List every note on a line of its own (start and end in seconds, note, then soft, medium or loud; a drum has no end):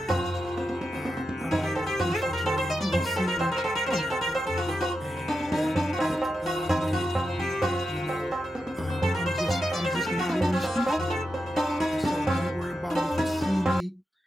0.00 1.75 C2 medium
0.00 0.66 C3 medium
0.08 2.29 F2 medium
0.08 0.76 F4 medium
0.08 0.32 C5 soft
0.08 tabla tin loud
0.08 tabla ge loud
0.34 0.43 C5 soft
0.45 0.56 C5 soft
0.57 0.67 C5 soft
0.57 tabla te medium
0.66 1.21 C3 medium
0.66 0.80 C5 soft
0.66 tabla te medium
0.81 0.93 C5 soft
0.81 tabla ke medium
0.93 1.04 C5 soft
0.93 tabla te medium
1.05 1.15 C5 soft
1.05 tabla te medium
1.17 1.39 C5 soft
1.17 tabla te medium
1.21 2.85 C3 medium
1.29 tabla ke medium
1.41 tabla te medium
1.51 1.64 D#4 medium
1.51 tabla tin medium
1.51 tabla ge medium
1.63 1.75 G4 medium
1.75 3.92 C2 medium
1.75 1.86 A4 medium
1.75 tabla na medium
1.86 1.99 G4 medium
1.99 2.12 F4 loud
1.99 tabla tin medium
1.99 tabla ge medium
2.11 2.21 A4 medium
2.22 2.33 C5 loud
2.22 tabla na medium
2.29 4.47 F2 medium
2.29 2.45 A#4 medium
2.46 2.57 A4 loud
2.46 tabla na medium
2.58 2.70 C5 loud
2.70 2.80 D#5 loud
2.81 3.39 C3 medium
2.81 2.93 D5 loud
2.92 3.05 C5 loud
2.92 tabla tin medium
2.92 tabla ge medium
3.05 3.16 A#4 medium
3.16 3.27 A4 medium
3.16 tabla na medium
3.28 3.39 A#4 medium
3.39 5.01 C3 medium
3.39 3.51 C5 medium
3.39 tabla na medium
3.52 3.55 A#4 medium
3.56 3.63 A#4 medium
3.56 3.59 C5 medium
3.64 3.75 A4 medium
3.64 tabla na medium
3.75 3.86 A#4 loud
3.86 3.90 C5 loud
3.86 tabla tin medium
3.90 6.10 C2 medium
3.90 3.93 A#4 medium
3.90 3.99 C5 loud
3.98 4.10 A#4 medium
4.10 4.21 A4 medium
4.10 tabla na medium
4.21 4.34 A#4 loud
4.35 4.46 C5 medium
4.35 tabla na medium
4.47 6.64 F2 medium
4.47 4.59 A4 medium
4.57 4.70 F4 medium
4.69 4.81 G4 medium
4.81 4.92 F4 medium
4.81 tabla tin medium
4.93 5.03 C5 soft
5.01 5.55 C3 medium
5.01 5.16 C5 soft
5.17 5.39 C5 soft
5.28 5.51 D4 medium
5.28 tabla te medium
5.40 5.62 C5 soft
5.40 tabla te medium
5.52 7.18 C3 medium
5.52 5.75 D#4 medium
5.52 tabla ke medium
5.63 tabla te medium
5.75 5.93 D4 medium
5.75 tabla tin medium
5.75 tabla ge medium
5.93 5.99 F4 medium
5.99 6.46 D#4 loud
5.99 tabla na medium
6.10 8.25 C2 medium
6.10 6.21 C5 soft
6.10 tabla ke medium
6.22 6.33 C5 soft
6.22 tabla na medium
6.34 6.56 C5 soft
6.46 6.69 F4 medium
6.58 6.79 C5 soft
6.64 8.79 F2 medium
6.69 6.93 D#4 loud
6.69 tabla na medium
6.69 tabla ge medium
6.81 7.02 C5 soft
6.92 7.41 F4 loud
6.92 tabla ge medium
7.15 7.72 C3 medium
7.15 7.27 C5 soft
7.15 tabla na medium
7.15 tabla ge medium
7.28 7.49 C5 soft
7.38 7.63 G4 medium
7.38 tabla ge medium
7.51 7.72 C5 soft
7.62 8.28 F4 loud
7.62 tabla tin loud
7.62 tabla ge medium
7.72 9.33 C3 medium
7.72 7.83 C5 soft
7.84 7.95 C5 soft
7.96 8.07 C5 soft
8.08 8.18 C5 soft
8.08 tabla na medium
8.20 8.30 C5 soft
8.26 10.41 C2 medium
8.31 8.43 C5 soft
8.31 tabla na medium
8.44 8.55 C5 soft
8.55 8.66 C5 soft
8.55 tabla te medium
8.67 8.89 C5 soft
8.67 tabla te medium
8.79 10.95 F2 medium
8.79 tabla ke medium
8.90 9.12 C5 soft
8.90 tabla te medium
9.02 9.13 A4 medium
9.02 tabla tin medium
9.02 tabla ge medium
9.15 9.25 A#4 medium
9.26 9.38 C5 medium
9.33 9.88 C3 medium
9.38 9.48 D#5 loud
9.48 9.61 F5 loud
9.48 tabla tin medium
9.48 tabla ge medium
9.62 9.73 D#5 loud
9.72 9.84 D5 loud
9.72 tabla na medium
9.85 11.50 C3 medium
9.85 9.94 C5 medium
9.94 10.06 A#4 loud
9.94 tabla te medium
10.06 10.18 A4 medium
10.06 tabla te medium
10.18 10.29 F4 loud
10.18 tabla ke medium
10.29 10.41 D#4 medium
10.29 tabla te medium
10.41 12.55 C2 medium
10.41 10.52 D4 medium
10.41 tabla tin medium
10.41 tabla ge medium
10.52 10.65 C4 medium
10.64 10.76 A#3 medium
10.64 tabla na medium
10.76 10.88 C4 medium
10.86 10.99 D#4 medium
10.86 tabla na medium
10.95 13.09 F2 medium
11.00 11.12 F4 medium
11.10 11.21 A4 medium
11.10 tabla na medium
11.34 11.45 C5 soft
11.34 tabla tin medium
11.46 12.02 C3 medium
11.46 11.66 C5 soft
11.56 11.78 D4 loud
11.56 tabla na medium
11.68 11.90 C5 soft
11.80 12.04 D#4 loud
11.80 tabla ke medium
11.92 12.13 C5 soft
12.02 13.63 C3 medium
12.02 12.27 D4 loud
12.02 tabla ke medium
12.15 12.37 C5 soft
12.27 12.49 C4 medium
12.27 tabla na loud
12.27 tabla ge medium
12.38 12.60 C5 soft
12.55 13.80 C2 medium
12.61 12.83 C5 soft
12.90 12.95 D#4 medium
12.95 13.17 D4 medium
12.95 tabla na medium
13.09 13.80 F2 medium
13.09 13.30 C5 soft
13.18 13.41 D#4 loud
13.18 tabla ke medium
13.32 13.53 C5 soft
13.41 13.65 D4 medium
13.41 tabla ke medium
13.54 13.76 C5 soft
13.63 13.80 C3 medium
13.63 13.80 C4 medium
13.63 tabla na loud
13.63 tabla ge medium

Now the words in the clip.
And um, I don't have no beef with you, man. You're going to see me. I'm not that guy, man. I gave my life to God, man. And, you know, um, I'm just, I'm just not in these streets no more. And so don't worry about if you see me.